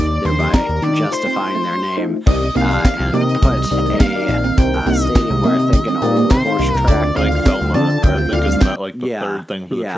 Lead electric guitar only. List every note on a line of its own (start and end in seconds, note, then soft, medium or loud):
0.00 0.23 D5 loud
0.26 0.54 C5 medium
0.54 0.84 A#4 medium
0.83 1.13 D5 medium
1.12 1.95 C5 medium
2.28 2.57 D#5 medium
2.57 3.14 F5 loud
3.15 4.00 D#5 loud
4.01 4.60 F5 loud
4.58 4.88 G5 loud
4.87 6.35 D#5 loud
6.31 6.77 C5 medium
6.77 6.90 A#4 medium
6.88 7.16 D5 medium
7.17 7.71 F5 loud
7.75 8.03 A5 loud
8.04 8.33 G5 loud
8.33 8.63 F5 medium
8.62 8.76 G5 loud